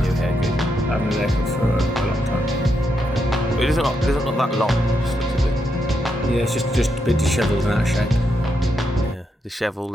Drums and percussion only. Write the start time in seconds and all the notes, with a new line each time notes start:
0.03 cabasa
0.09 cabasa
0.15 cabasa
0.43 open hi-hat, low conga, cabasa
0.60 clap, open hi-hat, cabasa
0.77 low conga, cabasa
1.11 open hi-hat, cabasa
1.28 kick, open hi-hat, cabasa
1.47 cabasa
1.79 open hi-hat, low conga, cabasa
1.97 clap, open hi-hat, cabasa
2.14 cabasa
2.48 open hi-hat, cabasa
2.65 kick, open hi-hat, cabasa
2.83 cabasa
2.99 clap
3.16 open hi-hat, low conga, cabasa
3.33 clap, open hi-hat
3.50 low conga, cabasa
3.68 kick
3.84 open hi-hat, cabasa
4.01 kick, open hi-hat, cabasa
4.19 cabasa
4.53 open hi-hat
4.70 clap, open hi-hat, cabasa
4.88 cabasa
5.21 open hi-hat
5.38 kick, open hi-hat, cabasa
5.56 cabasa
5.64 cabasa
5.73 cabasa
5.81 cabasa
5.89 open hi-hat, low conga, cabasa
6.06 clap, open hi-hat, cabasa
6.23 low conga, cabasa
6.58 cabasa
6.74 kick, open hi-hat, cabasa
7.09 cabasa
7.25 open hi-hat, low conga, cabasa
7.43 clap, open hi-hat, cabasa
7.60 cabasa
7.94 open hi-hat, cabasa
8.11 kick, open hi-hat, cabasa
8.45 clap
8.62 open hi-hat, low conga, cabasa
8.79 clap, open hi-hat, cabasa
8.96 low conga, cabasa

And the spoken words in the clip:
new haircut, is it? I haven't had a haircut for a, a long time. Okay. Well, it doesn't look, it doesn't look that long. It just looks a bit. Yeah, it's just just a bit dishevelled and out of shape. Yeah, dishevelled.